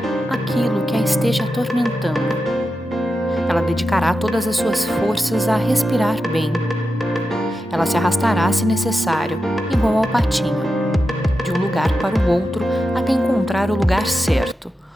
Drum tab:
SD |--r------r-rr-rr|------------r--r|---------r-rr-rr|------------r--r|
BD |----------------|----------------|----------------|----------------|

SD |--r------r-rr-rr|------------r--r|
BD |o--o----o-o---o-|o----------o--o-|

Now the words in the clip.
aquilo que a esteja atormentando. Ela dedicará todas as suas forças a respirar bem. Ela se arrastará, se necessário, igual ao patinho, de um lugar para o outro até encontrar o lugar certo,